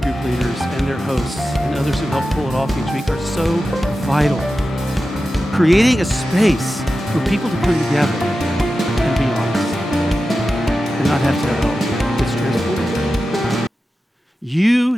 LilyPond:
<<
  \new Staff \with { instrumentName = "Transistor combo organ" } { \time 4/4 \key c \mixolydian \tempo 4 = 158 << { r1 | r1 | r1 | r1 |
r1 | bes''1~ | bes''1 | g''1~ |
g''1 | } \\ { r1 | r1 | r1 | r1 |
r1 | <f bes' d''>1~ | <f bes' d''>1~ | <f bes' d''>1~ |
<f bes' d''>1 | } >> }
  \new Staff \with { instrumentName = "Upright piano" } { \time 4/4 \key c \mixolydian f''4. g''2 f''8 | f''4. a''2 g''8 | bes'4~ \tuplet 3/2 { bes'8. r16 c''8 } d''4 e''8 d''8~ | d''2. r4 |
r2. g'4 | f'4. f'8 d'8 f'4 e'8~ | e'8 e'8 d'4 d'4 e'4 | d'4. d'8 bes8 d'4 c'8~ |
c'4 bes4 bes4 g'4 | }
  \new Staff \with { instrumentName = "Overdriven electric guitar" } { \time 4/4 \key c \mixolydian <f c' f' g'>2.~ <f c' f' g'>8 <f a d'>8~ | <f a d'>1 | <g bes d'>2.~ <g bes d'>8 <g c' d'>8~ | <g c' d'>1 |
<c' d' g'>2 <c' d' g'>2 | <f bes d' f'>4 <f bes d' f'>8 <f bes d' f'>8 <f bes d' f'>4 <f bes d' f'>8 <f bes d' f'>8 | <f bes d' f'>4 <f bes d' f'>8 <f bes d' f'>8 <f bes d' f'>4 <f bes d' f'>8 <f bes d' f'>8 | <bes d' g'>4 <bes d' g'>8 <bes d' g'>8 <bes d' g'>4 <bes d' g'>8 <bes d' g'>8 |
<bes d' g'>4 <bes d' g'>8 <bes d' g'>8 <bes d' g'>4 <bes d' g'>8 <bes d' g'>8 | }
  \new Staff \with { instrumentName = "Overdriven electric guitar" } { \clef bass \time 4/4 \key c \mixolydian <c f c' f' g'>2.~ <c f c' f' g'>8 <d f a d'>8~ | <d f a d'>1 | <g, d g bes d'>2.~ <g, d g bes d'>8 <c g c' d'>8~ | <c g c' d'>1 |
<c g c' d'>1 | <bes, d f bes d'>4 <bes, d f bes d'>8 <bes, d f bes d'>8 <bes, d f bes d'>4 <bes, d f bes d'>8 <bes, d f bes d'>8 | <bes, d f bes d'>4 <bes, d f bes d'>8 <bes, d f bes d'>8 <bes, d f bes d'>4 <bes, d f bes d'>8 <bes, d f bes d'>8 | <bes, d g bes d'>4 <bes, d g bes d'>8 <bes, d g bes d'>8 <bes, d g bes d'>4 <bes, d g bes d'>8 <bes, d g bes d'>8 |
<bes, d g bes d'>4 <bes, d g bes d'>8 <bes, d g bes d'>8 <bes, d g bes d'>4 <bes, d g bes d'>8 <bes, d g bes d'>8 | }
  \new Staff \with { instrumentName = "Picked electric bass" } { \clef bass \time 4/4 \key c \mixolydian c,4 c,16 r16 f,16 r16 f,16 r16 g,16 r16 cis,16 r16 d,8~ | d,4 d,16 r16 f,16 r16 f,16 r16 a,,16 r16 a,,8 r8 | g,,4 g,,16 r16 bes,,16 r16 bes,,16 r16 d,16 r16 bes,,16 r16 c,8~ | c,4 c,16 r16 d,16 r16 d,16 r16 g,16 r16 c8 r8 |
c8 r16 e16 r16 c16 r16 c8 r16 a,16 c8 r8 a,16 | bes,4 g,16 r16 g,16 r16 f,8 r8. bes,16 bes,8 | bes,4 g,16 r16 g,16 r16 f,8 r8. bes,16 bes,8 | bes,4 f,16 r16 f,16 r16 d,8 r8. bes,16 bes,8 |
bes,4 f,16 r16 f,16 r16 d,8 r8. bes,16 bes,8 | }
  \new DrumStaff \with { instrumentName = "Drums" } \drummode { \time 4/4 <hh bd>8 hh16 hh16 <hh bd sn>8 hh16 sn16 <hh bd>8 hh16 hh16 <hh bd sn>8 hh16 hh16 | <hh bd>8 hh16 hh16 <hh bd sn>8 hh16 hh16 <hh bd>8 hh8 <hh bd sn>8 hh16 hh16 | <hh bd>8 hh16 hh16 <hh bd sn>8 hh16 sn16 <hh bd>8 hh16 hh16 <hh bd sn>8 hh16 hh16 | <hh bd>8 hh16 hh16 <hh bd sn>8 hh16 hh16 <bd sn>8 tommh8 <bd toml>8 tomfh8 |
<cymc bd>8 hh8 <hh bd sn>8 hh8 <hh bd>16 sn16 hh8 <hh bd sn>8 hh8 | <cymc bd>8 cymr8 <cymr sn>8 cymr8 cymr8 <bd cymr>8 <cymr sn>8 <bd cymr>8 | <bd cymr>8 cymr8 <cymr sn>8 cymr8 cymr8 <bd cymr>8 <cymr sn>8 <bd cymr>8 | <bd cymr>8 cymr8 <cymr sn>8 cymr16 sn16 cymr8 <bd cymr>8 <cymr sn>8 <bd cymr>8 |
<bd cymr>8 cymr8 <cymr sn>8 cymr16 sn16 cymr8 <bd cymr>8 sn8 sn8 | }
>>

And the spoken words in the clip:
group leaders and their hosts and others who help pull it off each week are so vital. Creating a space for people to come together and be honest and not have to have it all together. It's transformative. You